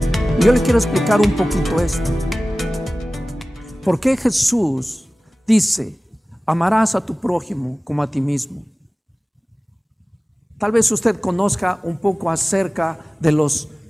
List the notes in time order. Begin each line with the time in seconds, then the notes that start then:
Already playing: E1 B2 E3 A3 B3 D4 E4 G4 D5
0.02 shaker
0.14 A3, finger snap, kick, open hi-hat, shaker
0.29 low conga
0.41 D1 E3, open hi-hat, darbuka tek, shaker
0.56 open hi-hat, darbuka ka, shaker
0.69 B3, kick, open hi-hat, shaker
0.84 darbuka ka
0.95 D4, darbuka tek, darbuka dum, shaker
1.11 open hi-hat, darbuka ka, shaker
1.23 A1, finger snap, kick, open hi-hat, darbuka tek, shaker
1.38 D3
1.50 E1, darbuka ka, darbuka tek, shaker
1.65 B2, open hi-hat, shaker
1.78 E1 B3, kick, open hi-hat, shaker
1.92 E3, open hi-hat
2.05 darbuka dum, shaker
2.20 shaker
2.32 A3 F#4, finger snap, kick, open hi-hat, shaker
2.59 D1 E3, open hi-hat, shaker
2.74 open hi-hat, darbuka ka, shaker
2.85 E1 B3 A4, kick, open hi-hat, shaker
3.14 D4, darbuka ka, darbuka tek, low conga, shaker
3.28 open hi-hat, darbuka ka, darbuka dum, shaker
3.41 finger snap, kick, open hi-hat, shaker
3.56 D3, darbuka ka, darbuka tek
3.68 E1, shaker
3.83 B2, open hi-hat, low conga, shaker
3.96 E1, kick, open hi-hat, shaker
4.10 E3, open hi-hat
4.23 darbuka dum, shaker
4.38 shaker
4.50 A3, finger snap, kick, open hi-hat, shaker
4.65 low conga
4.77 D1 E3, open hi-hat, darbuka tek, shaker
4.92 open hi-hat, darbuka ka, shaker
5.05 B3, kick, open hi-hat, shaker
5.19 darbuka ka
5.32 B1 B3, darbuka tek, darbuka dum, shaker
5.46 open hi-hat, darbuka ka, low conga, shaker
5.59 B1, finger snap, kick, open hi-hat, darbuka tek, shaker
5.74 B3, darbuka tek
5.87 open hi-hat, darbuka ka, darbuka tek, shaker
6.01 B3, open hi-hat, low conga, shaker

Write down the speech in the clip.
Y yo le quiero explicar un poquito esto. ¿Por qué Jesús dice, amarás a tu prójimo como a ti mismo? Tal vez usted conozca un poco acerca de los